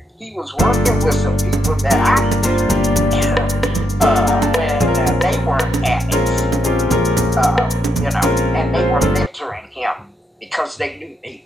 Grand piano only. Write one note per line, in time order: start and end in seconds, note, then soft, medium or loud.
0.58 1.43 G3 medium
0.58 1.44 A#3 medium
0.58 1.44 D4 medium
0.58 1.44 F4 medium
0.58 1.45 A4 medium
1.90 2.33 G3 medium
1.90 2.34 A#3 medium
1.90 2.34 D4 medium
1.90 2.34 F4 medium
1.90 2.35 A#4 medium
2.42 2.65 G3 medium
2.42 2.65 A#3 medium
2.42 2.65 D4 medium
2.42 2.65 F4 medium
2.42 2.66 C5 medium
2.69 3.54 G3 medium
2.69 3.54 A#3 medium
2.69 3.55 D4 medium
2.69 3.55 F4 medium
2.69 3.55 G4 medium
4.00 4.44 G3 medium
4.00 4.44 A#3 medium
4.00 4.45 D4 medium
4.00 4.45 F4 medium
4.00 4.45 A4 medium
4.28 4.42 G5 medium
4.28 4.42 A#5 medium
4.42 4.67 F5 medium
4.42 4.67 A5 medium
4.68 4.94 D5 medium
4.68 4.94 F5 medium
4.79 5.65 G#3 medium
4.79 5.65 C4 medium
4.79 5.65 C#4 medium
4.79 5.65 F4 medium
4.79 4.88 G#4 medium
4.88 5.69 A#4 medium
6.11 6.55 G#3 medium
6.11 6.55 C4 medium
6.11 6.55 C#4 medium
6.11 6.55 F4 medium
6.11 6.56 A#4 medium
6.63 6.86 G#3 medium
6.63 6.86 C4 medium
6.63 6.86 C#4 medium
6.63 6.87 F4 medium
6.63 6.87 G4 medium
6.90 7.75 G#3 medium
6.90 7.75 C4 medium
6.90 7.76 C#4 medium
6.90 7.76 F4 medium
6.90 7.76 A#4 medium
8.21 8.65 G#3 medium
8.21 8.65 C4 medium
8.21 8.66 C#4 medium
8.21 8.66 F4 medium
8.21 8.66 A#4 medium
8.74 8.96 G#3 medium
8.74 8.96 C4 medium
8.74 8.97 C#4 medium
8.74 8.97 F4 medium
8.74 8.97 C5 medium
9.00 9.26 G3 medium
9.00 9.26 A#3 medium
9.00 9.26 D4 medium
9.00 9.26 F4 medium
9.00 9.26 A4 medium